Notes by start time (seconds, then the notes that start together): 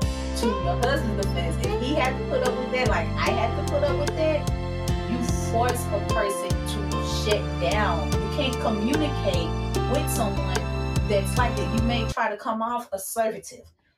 Already playing: C5
0.01 C2 C3 G3 C4 E4 G4 A4 E5 A5 C6, kick, closed hi-hat, crash
0.42 G3 C4 E4 C5, closed hi-hat
0.63 C2
0.82 G3 A3 C4 E4 A4, cross-stick, closed hi-hat
1.23 C2 G3 C4 E4 A4, closed hi-hat
1.63 C3 G3 C4 E4 A4, kick, closed hi-hat
2.05 G3, closed hi-hat
2.25 G4
2.44 A1 G3 A3 C4 E4 G4 A4, cross-stick, closed hi-hat
2.85 G1 G3, kick, closed hi-hat
3.26 F1 F3 C4 E4 G4 A4, closed hi-hat
3.66 C4 E4 A4, closed hi-hat
3.87 F1 F4
4.06 F3 C4 A4, cross-stick, closed hi-hat
4.47 F1 C4 A4, kick, closed hi-hat
4.88 F3 C4 E4 A4, kick, closed hi-hat
5.28 F1 C4, kick, closed hi-hat
5.68 F3 C4 E4 A4, cross-stick, closed hi-hat
6.09 C4 C5, kick, closed hi-hat
6.50 D2 D3 F3 D4 F4 A4 D5 D6, kick, closed hi-hat
6.90 A3 C5, closed hi-hat
7.11 D2
7.31 D3 F3 D4 F4 A4, cross-stick, closed hi-hat
7.71 D2 A3 D4 F4 A4, closed hi-hat
8.12 D3 F3 D4 F4 A4, kick, closed hi-hat
8.53 A3, closed hi-hat
8.93 A1 F3 D4 F4 G4 A4, cross-stick, closed hi-hat
9.34 A#1 A3, kick, closed hi-hat
9.74 C2 C3 A3 C4 E4 G4 C5 E6, closed hi-hat
9.95 closed hi-hat
10.15 G3 C4 E4 G4, closed hi-hat
10.36 C2 E4
10.55 C3 A3 C4 E4 G4, cross-stick, closed hi-hat
10.96 C2 G3 C4 E4 G4, kick, closed hi-hat
11.36 C3 A3 C4 E4 G4, kick, closed hi-hat
11.57 closed hi-hat
11.77 C2 G3, kick, closed hi-hat